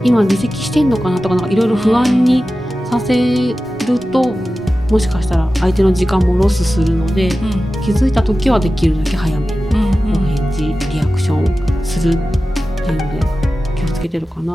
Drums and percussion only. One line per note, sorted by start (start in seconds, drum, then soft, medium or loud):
0.08 closed hi-hat medium
0.30 snare loud
0.30 closed hi-hat medium
0.51 closed hi-hat medium
0.73 closed hi-hat medium
0.95 closed hi-hat medium
1.17 closed hi-hat medium
1.39 closed hi-hat medium
1.61 closed hi-hat medium
1.83 closed hi-hat medium
2.05 snare loud
2.05 closed hi-hat medium
2.26 closed hi-hat medium
2.48 closed hi-hat medium
2.70 closed hi-hat medium
2.92 closed hi-hat medium
3.14 closed hi-hat medium
3.36 closed hi-hat medium
3.58 closed hi-hat medium
3.80 snare loud
3.80 closed hi-hat medium
4.02 closed hi-hat medium
4.23 closed hi-hat medium
4.45 closed hi-hat medium
4.56 closed hi-hat medium
4.67 kick loud
4.67 closed hi-hat medium
4.89 closed hi-hat medium
5.11 closed hi-hat medium
5.33 kick medium
5.33 closed hi-hat medium
5.55 snare loud
5.55 closed hi-hat medium
5.77 closed hi-hat medium
5.99 closed hi-hat medium
6.21 kick medium
6.21 closed hi-hat medium
6.43 kick loud
6.43 closed hi-hat medium
6.64 closed hi-hat medium
6.87 closed hi-hat medium
7.08 closed hi-hat medium
7.30 snare loud
7.30 closed hi-hat medium
7.52 closed hi-hat medium
7.74 closed hi-hat medium
7.96 kick loud
7.96 closed hi-hat medium
8.18 kick loud
8.18 closed hi-hat medium
8.40 closed hi-hat medium
8.62 closed hi-hat medium
8.83 kick medium
8.83 closed hi-hat medium
9.05 snare loud
9.05 closed hi-hat medium
9.27 closed hi-hat medium
9.49 closed hi-hat medium
9.71 kick medium
9.71 closed hi-hat medium
9.93 kick loud
9.93 closed hi-hat medium
10.15 closed hi-hat medium
10.37 closed hi-hat medium
10.59 closed hi-hat medium
10.80 snare loud
10.80 closed hi-hat medium
11.02 kick medium
11.02 closed hi-hat medium
11.24 closed hi-hat medium
11.46 kick medium
11.46 closed hi-hat medium
11.57 closed hi-hat medium
11.68 kick loud
11.68 closed hi-hat medium
11.90 closed hi-hat medium
12.12 closed hi-hat medium
12.34 kick medium
12.34 closed hi-hat medium
12.56 snare loud
12.56 closed hi-hat medium
12.77 closed hi-hat medium
12.89 cross-stick loud
12.99 closed hi-hat medium
13.21 kick medium
13.21 closed hi-hat medium
13.43 kick loud
13.43 closed hi-hat medium
13.65 closed hi-hat medium
13.87 closed hi-hat medium